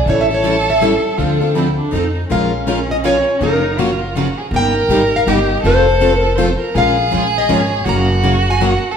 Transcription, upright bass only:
0.06 A1
1.18 D2
1.93 F2
2.31 A#1
3.41 F#1
4.51 G1
4.88 G#1
5.26 G1
5.64 F1
6.75 A#1
7.13 A#1
7.49 G#1
7.86 F#1

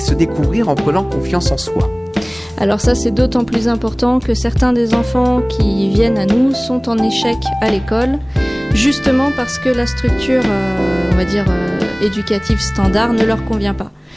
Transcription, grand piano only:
0.08 G3 C4 E4 A4
0.28 B4
0.42 A4
0.76 G4
1.11 G3 C4 E4 B4
1.46 C5
1.67 A4
2.84 G3 C4 E4
4.92 C5
5.15 B4
5.37 A4
5.59 G3 C4 E4
6.07 C5
6.53 E5
6.98 G3 C4 E4 G5
7.22 A5
7.45 G5
8.36 G3 C4 D4 E4 A4
10.08 G3 C4 D4 E4 F#4
10.16 G4
10.77 G3 C4 D4 E4 B4
11.46 G3 C4 D4 E4 G4
11.54 A4
12.83 G3 C4 D4 E4 A4

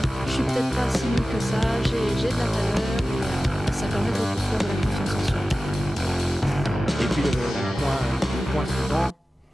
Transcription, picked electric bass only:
0.03 C2
0.26 C2
0.47 C3
0.71 C2
0.94 C2
1.18 C2
1.40 C2
1.62 C2
1.85 C2
2.30 A1
2.74 C2
2.99 C2
3.21 F1
3.45 G1
3.67 G1
3.90 G1
4.12 G2
4.37 G1
4.60 G1
4.83 G1
5.06 G1
5.29 G1
5.51 G1
5.97 F1
6.42 G1
6.64 G1
6.86 D2
7.09 B1
7.33 C2
7.54 G2
7.77 C2
8.01 C2
8.23 C2
8.46 C2
8.69 C2
8.89 C2

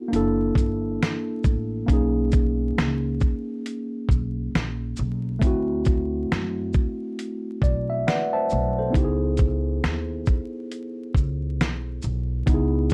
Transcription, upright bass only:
0.13 F#1
0.56 G1
1.45 A1
1.89 B1
2.78 C#2
4.09 B1
4.55 A#1
4.99 B1
5.42 D2
6.32 F#2
7.63 B1
8.52 B1
8.95 C#2
9.84 D#2
11.15 C#2
11.60 B1
12.04 B1
12.47 C#2

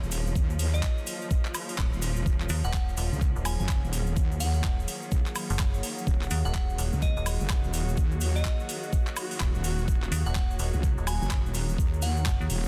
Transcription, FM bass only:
2.50 D#2
2.64 D#1
2.97 D#1
3.36 D#1
4.64 D#1
5.50 F#1
6.31 D#2
6.45 D#1
6.78 D#1
7.17 D#1
10.12 D#2
10.26 D#1
10.59 D#1
10.98 D#1
12.26 F#1
12.41 D#2

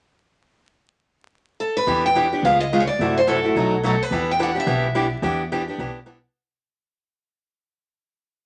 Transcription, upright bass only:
1.87 E2
2.43 C#2
2.99 F#2
3.55 B1
4.11 E2
4.67 B1
5.22 E2
5.78 B1

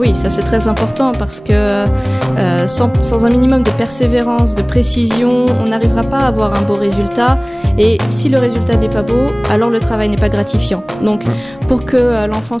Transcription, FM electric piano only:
0.04 D#3 G3 A#3 C4 G4
2.21 D#3 G3 A#3 C4 G4
2.93 D#3 G3 A#3 G4 C5
5.10 D#3 G3 A#3 C4 G4
5.82 C#3 G#3 A#3 F4 C5
7.99 C#3 G#3 A#3 C4 F4
8.71 C#3 G#3 A#3 F4 C5
10.88 C#3 G#3 A#3 F4 C5
11.60 D#3 G3 A#3 C4 G4

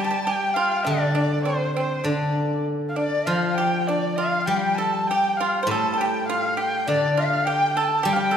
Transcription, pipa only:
0.04 G4
0.11 G4
0.27 G4
0.56 F4
0.85 D4
1.15 D4
1.45 C4
1.76 C4
2.04 D4
2.96 D4
3.27 F4
3.58 G4
3.88 D4
4.18 F4
4.48 G4
4.78 A4
5.11 G4
5.40 F4
5.63 C5
5.71 A4
5.94 A4
6.01 G4
6.29 F4
6.57 G4
6.89 D4
7.17 F4
7.47 G4
7.77 A4
8.03 G4
8.16 G4
8.31 A4

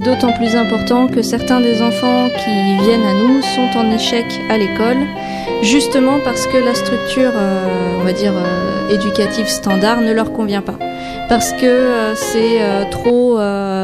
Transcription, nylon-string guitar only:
Already playing: G2
0.13 G3 A#3 F4
0.46 C3 G3 C4 F4
0.63 G3 C4 F4
1.08 C3 G3 C4 F4
1.38 G3 C4 F4
1.71 A#2 G3 D4 F4
2.01 G3 D4 F4
2.34 F3
2.51 G3 D4 F4
2.80 G3 C4 E4
2.97 C3
3.41 G3 C4 E4
3.60 G3
3.77 G3 C4 E4
4.23 C3 G3 C4 E4
4.67 G3 C4 E4
4.85 G3
5.15 G3 C4 E4
5.47 F3 G#3 C4 F4
5.77 G#3 C4 F4
6.09 C3
6.27 G#3 C4 F4
6.73 G3 C#4 G4 A#4
7.18 C#4 G4 A#4
7.36 G3
7.66 C#4 G4 A#4
7.99 G3 A#3 D#4 A#4
8.29 A#3 D#4 A#4
8.61 G3
8.78 A#3 D#4 A#4
9.25 G#3 C4 D#4 G#4
9.69 C4 D#4 G#4
9.88 D#3
10.18 C4 D#4 G#4
10.50 A3 C4 F4 A4
10.80 C4 F4 A4
11.14 A3
11.31 C4 F4 A4
11.77 A#3 C#4 F4
12.21 C#4 F4 C5
12.39 F3
12.70 C#4 F4 C5
13.02 C3 A#3 E4 G4

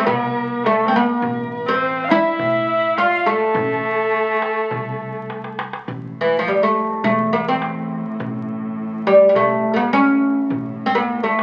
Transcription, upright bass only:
0.07 C2
1.22 A1
2.39 A2
3.54 A1
4.72 C2
5.88 A1
7.04 E2
8.20 A1
9.36 A1
10.50 A1

